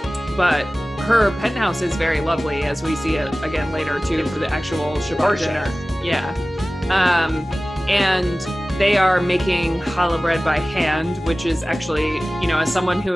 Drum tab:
CC |x-------|--------|--------|--------|
HH |-xxxxxxo|xxxxxxxo|xxxxxxxo|xxxxxxxo|
SD |--o---o-|--o---o-|--o---o-|--o---o-|
BD |oo-o-o--|oo-o-o-o|-o-o-o--|oo-ooo-o|

CC |--------|--------|--------|
HH |xxxxxxxo|xxxxxxxo|xxxxxxxo|
SD |--o---o-|--o---o-|--o---o-|
BD |oo-o-o--|oo-o-o--|oo-o-o--|